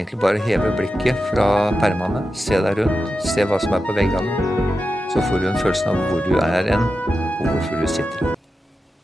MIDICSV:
0, 0, Header, 1, 5, 480
1, 0, Start_track
1, 0, Key_signature, 5, "major"
1, 0, Tempo, 383142
1, 699, Time_signature, 3, 2, 24, 8
1, 10455, End_track
2, 0, Start_track
2, 0, Title_t, "Bandoneon"
2, 0, Program_c, 0, 23
2, 230, Note_on_c, 0, 71, 48
2, 335, Note_off_c, 0, 71, 0
2, 487, Note_on_c, 0, 73, 47
2, 589, Note_off_c, 0, 73, 0
2, 728, Note_on_c, 0, 75, 57
2, 1163, Note_off_c, 0, 75, 0
2, 1242, Note_on_c, 0, 75, 57
2, 1660, Note_off_c, 0, 75, 0
2, 1711, Note_on_c, 0, 78, 61
2, 1911, Note_off_c, 0, 78, 0
2, 1950, Note_on_c, 0, 80, 58
2, 2597, Note_off_c, 0, 80, 0
2, 3127, Note_on_c, 0, 71, 49
2, 3228, Note_off_c, 0, 71, 0
2, 3372, Note_on_c, 0, 73, 49
2, 3472, Note_off_c, 0, 73, 0
2, 3600, Note_on_c, 0, 75, 62
2, 4035, Note_off_c, 0, 75, 0
2, 4097, Note_on_c, 0, 76, 65
2, 4570, Note_off_c, 0, 76, 0
2, 4581, Note_on_c, 0, 80, 62
2, 4679, Note_off_c, 0, 80, 0
2, 4818, Note_on_c, 0, 82, 66
2, 5469, Note_off_c, 0, 82, 0
2, 5993, Note_on_c, 0, 80, 68
2, 6437, Note_off_c, 0, 80, 0
2, 6482, Note_on_c, 0, 78, 72
2, 6950, Note_on_c, 0, 75, 69
2, 6969, Note_off_c, 0, 78, 0
2, 7435, Note_on_c, 0, 73, 67
2, 7443, Note_off_c, 0, 75, 0
2, 7877, Note_off_c, 0, 73, 0
2, 7927, Note_on_c, 0, 71, 66
2, 7994, Note_off_c, 0, 71, 0
2, 8080, Note_on_c, 0, 75, 61
2, 8149, Note_off_c, 0, 75, 0
2, 8249, Note_on_c, 0, 73, 62
2, 8316, Note_off_c, 0, 73, 0
2, 8409, Note_on_c, 0, 71, 69
2, 8844, Note_off_c, 0, 71, 0
2, 8886, Note_on_c, 0, 80, 70
2, 9358, Note_on_c, 0, 76, 73
2, 9367, Note_off_c, 0, 80, 0
2, 9796, Note_off_c, 0, 76, 0
2, 9840, Note_on_c, 0, 73, 66
2, 10276, Note_off_c, 0, 73, 0
2, 10314, Note_on_c, 0, 71, 64
2, 10455, Note_off_c, 0, 71, 0
2, 10455, End_track
3, 0, Start_track
3, 0, Title_t, "Cello"
3, 0, Program_c, 1, 42
3, 5245, Note_on_c, 1, 66, 62
3, 5352, Note_off_c, 1, 66, 0
3, 5359, Note_on_c, 1, 68, 59
3, 5500, Note_on_c, 1, 66, 67
3, 5519, Note_off_c, 1, 68, 0
3, 5868, Note_on_c, 1, 64, 54
3, 5887, Note_off_c, 1, 66, 0
3, 5983, Note_on_c, 1, 66, 56
3, 6002, Note_off_c, 1, 64, 0
3, 6465, Note_off_c, 1, 66, 0
3, 10455, End_track
4, 0, Start_track
4, 0, Title_t, "Grand piano"
4, 0, Program_c, 2, 0
4, 702, Note_on_c, 2, 35, 52
4, 704, Note_on_c, 2, 47, 51
4, 704, Note_on_c, 2, 51, 43
4, 706, Note_on_c, 2, 54, 39
4, 706, Note_on_c, 2, 66, 48
4, 707, Note_on_c, 2, 59, 42
4, 903, Note_off_c, 2, 35, 0
4, 904, Note_off_c, 2, 47, 0
4, 904, Note_off_c, 2, 51, 0
4, 905, Note_off_c, 2, 54, 0
4, 905, Note_off_c, 2, 66, 0
4, 906, Note_off_c, 2, 59, 0
4, 1172, Note_on_c, 2, 51, 30
4, 1173, Note_on_c, 2, 59, 29
4, 1174, Note_on_c, 2, 42, 38
4, 1175, Note_on_c, 2, 30, 38
4, 1176, Note_on_c, 2, 54, 29
4, 1178, Note_on_c, 2, 66, 36
4, 1378, Note_off_c, 2, 51, 0
4, 1379, Note_off_c, 2, 42, 0
4, 1379, Note_off_c, 2, 59, 0
4, 1380, Note_off_c, 2, 30, 0
4, 1380, Note_off_c, 2, 54, 0
4, 1381, Note_off_c, 2, 66, 0
4, 1659, Note_on_c, 2, 51, 32
4, 1660, Note_on_c, 2, 47, 39
4, 1662, Note_on_c, 2, 54, 30
4, 1664, Note_on_c, 2, 59, 29
4, 1667, Note_on_c, 2, 35, 37
4, 1668, Note_on_c, 2, 66, 36
4, 1862, Note_off_c, 2, 47, 0
4, 1862, Note_off_c, 2, 51, 0
4, 1863, Note_off_c, 2, 54, 0
4, 1864, Note_off_c, 2, 59, 0
4, 1866, Note_off_c, 2, 35, 0
4, 1866, Note_off_c, 2, 66, 0
4, 2135, Note_on_c, 2, 51, 48
4, 2138, Note_on_c, 2, 40, 53
4, 2138, Note_on_c, 2, 52, 55
4, 2138, Note_on_c, 2, 56, 44
4, 2141, Note_on_c, 2, 59, 46
4, 2147, Note_on_c, 2, 64, 54
4, 2339, Note_off_c, 2, 51, 0
4, 2341, Note_off_c, 2, 40, 0
4, 2341, Note_off_c, 2, 52, 0
4, 2341, Note_off_c, 2, 56, 0
4, 2343, Note_off_c, 2, 59, 0
4, 2346, Note_off_c, 2, 64, 0
4, 2604, Note_on_c, 2, 51, 33
4, 2608, Note_on_c, 2, 56, 32
4, 2609, Note_on_c, 2, 47, 39
4, 2610, Note_on_c, 2, 35, 38
4, 2613, Note_on_c, 2, 59, 31
4, 2613, Note_on_c, 2, 64, 37
4, 2814, Note_off_c, 2, 51, 0
4, 2816, Note_off_c, 2, 35, 0
4, 2816, Note_off_c, 2, 47, 0
4, 2816, Note_off_c, 2, 56, 0
4, 2818, Note_off_c, 2, 59, 0
4, 2818, Note_off_c, 2, 64, 0
4, 3089, Note_on_c, 2, 51, 33
4, 3090, Note_on_c, 2, 56, 30
4, 3092, Note_on_c, 2, 59, 29
4, 3094, Note_on_c, 2, 52, 40
4, 3095, Note_on_c, 2, 40, 39
4, 3102, Note_on_c, 2, 64, 39
4, 3294, Note_off_c, 2, 51, 0
4, 3295, Note_off_c, 2, 56, 0
4, 3296, Note_off_c, 2, 59, 0
4, 3297, Note_off_c, 2, 40, 0
4, 3297, Note_off_c, 2, 52, 0
4, 3301, Note_off_c, 2, 64, 0
4, 3577, Note_on_c, 2, 40, 60
4, 3578, Note_on_c, 2, 52, 62
4, 3578, Note_on_c, 2, 56, 44
4, 3579, Note_on_c, 2, 49, 48
4, 3581, Note_on_c, 2, 59, 47
4, 3584, Note_on_c, 2, 64, 54
4, 3778, Note_off_c, 2, 40, 0
4, 3778, Note_off_c, 2, 52, 0
4, 3778, Note_off_c, 2, 56, 0
4, 3779, Note_off_c, 2, 49, 0
4, 3780, Note_off_c, 2, 59, 0
4, 3781, Note_off_c, 2, 64, 0
4, 4061, Note_on_c, 2, 49, 34
4, 4062, Note_on_c, 2, 52, 39
4, 4064, Note_on_c, 2, 40, 38
4, 4064, Note_on_c, 2, 59, 30
4, 4065, Note_on_c, 2, 56, 33
4, 4066, Note_on_c, 2, 64, 37
4, 4260, Note_off_c, 2, 49, 0
4, 4261, Note_off_c, 2, 52, 0
4, 4262, Note_off_c, 2, 40, 0
4, 4262, Note_off_c, 2, 56, 0
4, 4262, Note_off_c, 2, 59, 0
4, 4263, Note_off_c, 2, 64, 0
4, 4542, Note_on_c, 2, 52, 39
4, 4543, Note_on_c, 2, 49, 32
4, 4545, Note_on_c, 2, 40, 40
4, 4545, Note_on_c, 2, 59, 31
4, 4547, Note_on_c, 2, 56, 32
4, 4552, Note_on_c, 2, 64, 37
4, 4741, Note_off_c, 2, 49, 0
4, 4741, Note_off_c, 2, 52, 0
4, 4742, Note_off_c, 2, 40, 0
4, 4742, Note_off_c, 2, 59, 0
4, 4743, Note_off_c, 2, 56, 0
4, 4745, Note_off_c, 2, 64, 0
4, 5014, Note_on_c, 2, 58, 64
4, 5016, Note_on_c, 2, 49, 63
4, 5017, Note_on_c, 2, 54, 58
4, 5168, Note_off_c, 2, 58, 0
4, 5170, Note_off_c, 2, 49, 0
4, 5170, Note_off_c, 2, 54, 0
4, 5484, Note_on_c, 2, 49, 62
4, 5486, Note_on_c, 2, 54, 64
4, 5487, Note_on_c, 2, 58, 63
4, 5643, Note_off_c, 2, 49, 0
4, 5645, Note_off_c, 2, 54, 0
4, 5645, Note_off_c, 2, 58, 0
4, 5726, Note_on_c, 2, 49, 63
4, 5728, Note_on_c, 2, 54, 63
4, 5729, Note_on_c, 2, 58, 64
4, 5885, Note_off_c, 2, 49, 0
4, 5886, Note_off_c, 2, 54, 0
4, 5887, Note_off_c, 2, 58, 0
4, 6451, Note_on_c, 2, 51, 50
4, 6456, Note_on_c, 2, 54, 47
4, 6457, Note_on_c, 2, 59, 44
4, 6458, Note_on_c, 2, 35, 59
4, 6458, Note_on_c, 2, 47, 60
4, 6460, Note_on_c, 2, 66, 57
4, 6660, Note_off_c, 2, 51, 0
4, 6662, Note_off_c, 2, 54, 0
4, 6663, Note_off_c, 2, 35, 0
4, 6663, Note_off_c, 2, 47, 0
4, 6663, Note_off_c, 2, 59, 0
4, 6664, Note_off_c, 2, 66, 0
4, 6938, Note_on_c, 2, 42, 43
4, 6940, Note_on_c, 2, 30, 44
4, 6940, Note_on_c, 2, 51, 36
4, 6941, Note_on_c, 2, 54, 32
4, 6943, Note_on_c, 2, 59, 33
4, 6944, Note_on_c, 2, 66, 38
4, 7144, Note_off_c, 2, 42, 0
4, 7145, Note_off_c, 2, 30, 0
4, 7145, Note_off_c, 2, 51, 0
4, 7145, Note_off_c, 2, 54, 0
4, 7146, Note_off_c, 2, 59, 0
4, 7147, Note_off_c, 2, 66, 0
4, 7419, Note_on_c, 2, 51, 36
4, 7420, Note_on_c, 2, 35, 44
4, 7421, Note_on_c, 2, 54, 30
4, 7422, Note_on_c, 2, 47, 39
4, 7424, Note_on_c, 2, 59, 32
4, 7430, Note_on_c, 2, 66, 39
4, 7624, Note_off_c, 2, 51, 0
4, 7625, Note_off_c, 2, 35, 0
4, 7625, Note_off_c, 2, 54, 0
4, 7626, Note_off_c, 2, 47, 0
4, 7627, Note_off_c, 2, 59, 0
4, 7630, Note_off_c, 2, 66, 0
4, 7899, Note_on_c, 2, 51, 51
4, 7900, Note_on_c, 2, 56, 49
4, 7901, Note_on_c, 2, 52, 63
4, 7904, Note_on_c, 2, 40, 61
4, 7904, Note_on_c, 2, 59, 49
4, 7904, Note_on_c, 2, 64, 57
4, 8104, Note_off_c, 2, 51, 0
4, 8104, Note_off_c, 2, 56, 0
4, 8105, Note_off_c, 2, 52, 0
4, 8106, Note_off_c, 2, 40, 0
4, 8106, Note_off_c, 2, 64, 0
4, 8107, Note_off_c, 2, 59, 0
4, 8377, Note_on_c, 2, 47, 41
4, 8378, Note_on_c, 2, 51, 37
4, 8381, Note_on_c, 2, 59, 35
4, 8383, Note_on_c, 2, 56, 34
4, 8384, Note_on_c, 2, 35, 44
4, 8386, Note_on_c, 2, 64, 40
4, 8583, Note_off_c, 2, 47, 0
4, 8583, Note_off_c, 2, 51, 0
4, 8585, Note_off_c, 2, 59, 0
4, 8586, Note_off_c, 2, 35, 0
4, 8586, Note_off_c, 2, 56, 0
4, 8588, Note_off_c, 2, 64, 0
4, 8856, Note_on_c, 2, 51, 36
4, 8858, Note_on_c, 2, 40, 45
4, 8859, Note_on_c, 2, 52, 43
4, 8860, Note_on_c, 2, 59, 32
4, 8863, Note_on_c, 2, 56, 33
4, 8864, Note_on_c, 2, 64, 39
4, 9061, Note_off_c, 2, 51, 0
4, 9062, Note_off_c, 2, 40, 0
4, 9063, Note_off_c, 2, 52, 0
4, 9063, Note_off_c, 2, 59, 0
4, 9064, Note_off_c, 2, 56, 0
4, 9065, Note_off_c, 2, 64, 0
4, 9320, Note_on_c, 2, 49, 55
4, 9321, Note_on_c, 2, 52, 62
4, 9323, Note_on_c, 2, 56, 48
4, 9327, Note_on_c, 2, 40, 64
4, 9327, Note_on_c, 2, 59, 50
4, 9333, Note_on_c, 2, 64, 62
4, 9532, Note_off_c, 2, 49, 0
4, 9533, Note_off_c, 2, 52, 0
4, 9534, Note_off_c, 2, 56, 0
4, 9536, Note_off_c, 2, 40, 0
4, 9536, Note_off_c, 2, 59, 0
4, 9538, Note_off_c, 2, 64, 0
4, 9802, Note_on_c, 2, 49, 38
4, 9804, Note_on_c, 2, 59, 36
4, 9806, Note_on_c, 2, 40, 44
4, 9806, Note_on_c, 2, 56, 34
4, 9808, Note_on_c, 2, 64, 43
4, 9810, Note_on_c, 2, 52, 45
4, 10012, Note_off_c, 2, 49, 0
4, 10014, Note_off_c, 2, 40, 0
4, 10014, Note_off_c, 2, 59, 0
4, 10015, Note_off_c, 2, 56, 0
4, 10015, Note_off_c, 2, 64, 0
4, 10016, Note_off_c, 2, 52, 0
4, 10288, Note_on_c, 2, 49, 39
4, 10288, Note_on_c, 2, 52, 43
4, 10291, Note_on_c, 2, 40, 43
4, 10291, Note_on_c, 2, 64, 42
4, 10292, Note_on_c, 2, 56, 34
4, 10293, Note_on_c, 2, 59, 35
4, 10455, Note_off_c, 2, 40, 0
4, 10455, Note_off_c, 2, 49, 0
4, 10455, Note_off_c, 2, 52, 0
4, 10455, Note_off_c, 2, 56, 0
4, 10455, Note_off_c, 2, 59, 0
4, 10455, Note_off_c, 2, 64, 0
4, 10455, End_track
5, 0, Start_track
5, 0, Title_t, "Upright bass"
5, 0, Program_c, 3, 32
5, 699, Note_on_c, 3, 35, 62
5, 902, Note_off_c, 3, 35, 0
5, 1196, Note_on_c, 3, 30, 39
5, 1390, Note_off_c, 3, 30, 0
5, 1671, Note_on_c, 3, 35, 40
5, 1868, Note_off_c, 3, 35, 0
5, 2154, Note_on_c, 3, 40, 60
5, 2349, Note_off_c, 3, 40, 0
5, 2627, Note_on_c, 3, 35, 40
5, 2825, Note_off_c, 3, 35, 0
5, 3105, Note_on_c, 3, 40, 42
5, 3302, Note_off_c, 3, 40, 0
5, 3573, Note_on_c, 3, 40, 66
5, 3776, Note_off_c, 3, 40, 0
5, 4061, Note_on_c, 3, 40, 41
5, 4260, Note_off_c, 3, 40, 0
5, 4546, Note_on_c, 3, 40, 46
5, 4742, Note_off_c, 3, 40, 0
5, 5020, Note_on_c, 3, 30, 66
5, 5197, Note_off_c, 3, 30, 0
5, 5496, Note_on_c, 3, 30, 63
5, 5676, Note_off_c, 3, 30, 0
5, 5744, Note_on_c, 3, 30, 65
5, 5921, Note_off_c, 3, 30, 0
5, 6472, Note_on_c, 3, 35, 67
5, 6670, Note_off_c, 3, 35, 0
5, 6957, Note_on_c, 3, 30, 43
5, 7153, Note_off_c, 3, 30, 0
5, 7438, Note_on_c, 3, 35, 48
5, 7634, Note_off_c, 3, 35, 0
5, 7906, Note_on_c, 3, 40, 72
5, 8107, Note_off_c, 3, 40, 0
5, 8398, Note_on_c, 3, 35, 43
5, 8593, Note_off_c, 3, 35, 0
5, 8871, Note_on_c, 3, 40, 49
5, 9069, Note_off_c, 3, 40, 0
5, 9335, Note_on_c, 3, 40, 74
5, 9539, Note_off_c, 3, 40, 0
5, 9826, Note_on_c, 3, 40, 44
5, 10025, Note_off_c, 3, 40, 0
5, 10304, Note_on_c, 3, 40, 50
5, 10455, Note_off_c, 3, 40, 0
5, 10455, End_track
0, 0, End_of_file